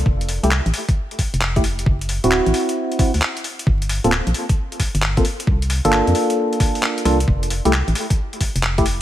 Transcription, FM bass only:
X:1
M:4/4
L:1/16
Q:"Swing 16ths" 1/4=133
K:F
V:1 name="FM bass" clef=bass
F,,,3 C,,2 A,,, z4 z F,,,4- F,,, | ^F,,,3 D,,,2 A,,, z4 z D,, z4 | G,,,3 D,,,2 B,,, z4 z G,,,3 z2 | C,,3 G,,,2 F,, z8 C,,2 |
F,,,3 C,,2 A,,, z4 z F,,,4- F,,, |]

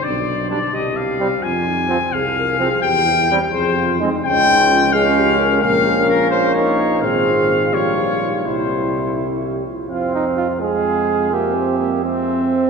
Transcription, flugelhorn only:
X:1
M:6/8
L:1/16
Q:3/8=85
K:Fdor
V:1 name="Flugelhorn"
z4 D z4 z C z | z4 C z4 z C z | z4 C z4 z C z | [K:Fm] D6 D6 |
D8 E4 | F6 F6 | =E8- E2 z2 | F2 E2 F2 A6 |
G6 C6 |]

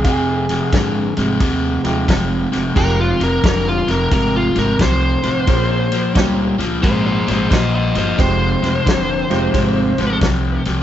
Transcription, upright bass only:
X:1
M:4/4
L:1/8
Q:"Swing" 1/4=88
K:Fm
V:1 name="Upright bass" clef=bass
F,,,2 A,,, A,,, E,, E,, F,,, F,,, | F,,, F,,, F,,, F,,, A,,, A,,, C,, =A,,, | B,,,2 D,, D,, A,,, A,,, B,,, G,,, | F,,, F,,, F,,, F,,, A,,, A,,, C,, C,, |]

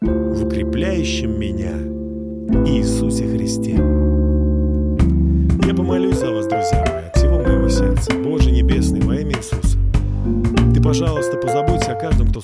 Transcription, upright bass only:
X:1
M:4/4
L:1/16
Q:"Swing 16ths" 1/4=97
K:Ddor
V:1 name="Upright bass" clef=bass
D,,16 | A,,,8 D,,8 | D,,4 F,,2 z4 z D,, z2 C,, z | A,,,4 z2 C,,2 D,, z C,,2 z2 ^F,,,2 |
G,,,4 _B,,,2 z4 z G,,, z2 F,,, z |]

